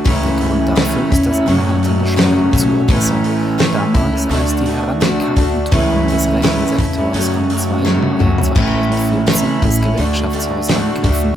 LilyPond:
<<
  \new Staff \with { instrumentName = "Clean electric guitar" } { \time 4/4 \key a \major \tempo 4 = 85 <cis e a cis' e'>8 <e a cis' e'>16 <a cis' e'>16 <cis e a cis' e'>16 <a cis' e'>8 <a cis' e'>16 <fis, cis fis a cis' fis'>16 <fis a cis' fis'>16 <fis a cis' fis'>8 <fis, cis fis a cis' fis'>16 <fis a cis' fis'>16 <fis a cis' fis'>8 | <a, e a cis' a'>8 <e a cis' a'>16 <a cis' a'>16 <a, e a cis' a'>16 <a cis' a'>8 <a cis' a'>16 <d a d' fis'>16 <a d' fis'>16 <d a d' fis'>8 <d a d' fis'>16 <a d' fis'>16 <d a d' fis'>8 | <cis e a cis' e'>8 <e a cis' e'>16 <a cis' e'>16 <cis e a cis' e'>16 <a cis' e'>8 <a cis' e'>16 <fis, cis fis a cis' fis'>16 <fis a cis' fis'>16 <fis a cis' fis'>8 <fis, cis fis a cis' fis'>16 <fis a cis' fis'>16 <fis a cis' fis'>8 | <a, e a cis' e'>8 <e a cis' e'>16 <a cis' e'>16 <a, e a cis' e'>16 <a cis' e'>8 <a cis' e'>16 <d a d' fis'>16 <a d' fis'>16 <d a d' fis'>8 <d a d' fis'>16 <a d' fis'>16 <d a d' fis'>8 | }
  \new Staff \with { instrumentName = "Steel-string acoustic guitar" } { \time 4/4 \key a \major <cis e a cis' e'>4 <cis e a cis' e'>8 <a cis' e'>8 <fis a cis' fis'>4 <fis, cis fis a cis' fis'>8 <fis a cis' fis'>8 | <a, e a cis' e'>4 <a, e a cis' e'>8 <a cis' e'>8 <d a d' fis'>4 <d a d' fis'>8 <a d' fis'>8 | <cis e a cis' e'>4 <cis e a cis' e'>8 <a cis' e'>8 <fis a cis' fis'>4 <fis, cis fis a cis' fis'>8 <fis a cis' fis'>8 | <a, e a cis' e'>4 <a, e a cis' e'>8 <a cis' e'>8 <d a d' fis'>4 <d a d' fis'>8 <a d' fis'>8 | }
  \new Staff \with { instrumentName = "Upright bass" } { \clef bass \time 4/4 \key a \major cis,4. e,8 fis,4. b,,8 | a,,4. cis,8 d,4. d,8 | cis,4. e,8 fis,4. cis,8 | a,,4. a,,8 d,4. d,8 | }
  \new DrumStaff \with { instrumentName = "Drums" } \drummode { \time 4/4 <hho bd>8 hho8 <hho sn>8 <hho bd>8 hho8 hho8 <hho sn>8 <hho bd>8 | <hho bd>8 hho8 <hho sn>8 <hho bd>8 <hho sn>8 hho8 <hho sn>8 <hho bd>8 | <hho bd>8 hho8 <hho sn>8 <hho bd>8 hho8 hho8 sn16 tommh16 toml16 tomfh16 | <cymc bd>8 hho8 <hho sn>8 <hho bd>8 hho8 hho8 <hho sn>8 <hho bd>8 | }
>>